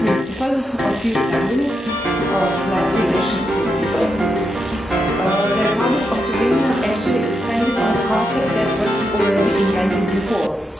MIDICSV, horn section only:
0, 0, Header, 1, 2, 480
1, 0, Start_track
1, 0, Tempo, 357356
1, 101, Time_signature, 4, 2, 24, 8
1, 14061, End_track
2, 0, Start_track
2, 0, Title_t, "Horn section"
2, 0, Program_c, 0, 61
2, 2522, Note_on_c, 0, 74, 105
2, 2528, Note_on_c, 0, 70, 88
2, 2961, Note_off_c, 0, 74, 0
2, 2965, Note_off_c, 0, 70, 0
2, 2986, Note_on_c, 0, 70, 102
2, 2990, Note_on_c, 0, 67, 80
2, 3456, Note_off_c, 0, 67, 0
2, 3466, Note_off_c, 0, 70, 0
2, 3472, Note_on_c, 0, 67, 90
2, 3484, Note_on_c, 0, 62, 73
2, 3944, Note_off_c, 0, 67, 0
2, 3955, Note_off_c, 0, 62, 0
2, 3960, Note_on_c, 0, 67, 89
2, 3966, Note_on_c, 0, 64, 78
2, 4065, Note_off_c, 0, 67, 0
2, 4070, Note_off_c, 0, 64, 0
2, 4215, Note_on_c, 0, 69, 101
2, 4218, Note_on_c, 0, 65, 75
2, 4649, Note_off_c, 0, 69, 0
2, 4650, Note_off_c, 0, 65, 0
2, 4678, Note_on_c, 0, 70, 88
2, 4682, Note_on_c, 0, 67, 80
2, 4912, Note_off_c, 0, 70, 0
2, 4914, Note_off_c, 0, 67, 0
2, 4929, Note_on_c, 0, 72, 90
2, 4931, Note_on_c, 0, 67, 73
2, 5588, Note_off_c, 0, 72, 0
2, 5589, Note_off_c, 0, 67, 0
2, 6593, Note_on_c, 0, 76, 106
2, 6594, Note_on_c, 0, 72, 91
2, 7036, Note_off_c, 0, 76, 0
2, 7037, Note_off_c, 0, 72, 0
2, 7083, Note_on_c, 0, 74, 106
2, 7091, Note_on_c, 0, 70, 88
2, 7554, Note_off_c, 0, 74, 0
2, 7558, Note_off_c, 0, 70, 0
2, 7572, Note_on_c, 0, 74, 96
2, 7580, Note_on_c, 0, 70, 75
2, 7674, Note_off_c, 0, 74, 0
2, 7680, Note_off_c, 0, 70, 0
2, 7807, Note_on_c, 0, 72, 103
2, 7808, Note_on_c, 0, 67, 74
2, 8243, Note_off_c, 0, 72, 0
2, 8244, Note_off_c, 0, 67, 0
2, 8295, Note_on_c, 0, 72, 95
2, 8304, Note_on_c, 0, 67, 76
2, 8728, Note_off_c, 0, 72, 0
2, 8732, Note_off_c, 0, 67, 0
2, 8751, Note_on_c, 0, 70, 89
2, 8760, Note_on_c, 0, 67, 70
2, 8988, Note_off_c, 0, 70, 0
2, 8992, Note_off_c, 0, 67, 0
2, 9011, Note_on_c, 0, 72, 89
2, 9019, Note_on_c, 0, 69, 72
2, 9478, Note_off_c, 0, 72, 0
2, 9482, Note_off_c, 0, 69, 0
2, 10216, Note_on_c, 0, 70, 85
2, 10218, Note_on_c, 0, 74, 105
2, 10647, Note_off_c, 0, 70, 0
2, 10648, Note_off_c, 0, 74, 0
2, 10699, Note_on_c, 0, 67, 82
2, 10711, Note_on_c, 0, 70, 99
2, 11161, Note_off_c, 0, 67, 0
2, 11167, Note_off_c, 0, 70, 0
2, 11171, Note_on_c, 0, 62, 73
2, 11184, Note_on_c, 0, 67, 95
2, 11637, Note_off_c, 0, 62, 0
2, 11643, Note_off_c, 0, 67, 0
2, 11643, Note_on_c, 0, 64, 72
2, 11659, Note_on_c, 0, 67, 89
2, 11747, Note_off_c, 0, 64, 0
2, 11758, Note_off_c, 0, 67, 0
2, 11885, Note_on_c, 0, 65, 77
2, 11907, Note_on_c, 0, 69, 98
2, 12320, Note_off_c, 0, 65, 0
2, 12332, Note_off_c, 0, 69, 0
2, 12362, Note_on_c, 0, 67, 64
2, 12379, Note_on_c, 0, 70, 88
2, 12465, Note_off_c, 0, 67, 0
2, 12479, Note_off_c, 0, 70, 0
2, 12598, Note_on_c, 0, 67, 69
2, 12611, Note_on_c, 0, 72, 92
2, 13259, Note_off_c, 0, 67, 0
2, 13266, Note_off_c, 0, 72, 0
2, 14061, End_track
0, 0, End_of_file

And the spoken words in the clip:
principle of jus sanguinis, of blood relation principle, uh, the Republic of Slovenia actually expanded on the concept that was already invented before,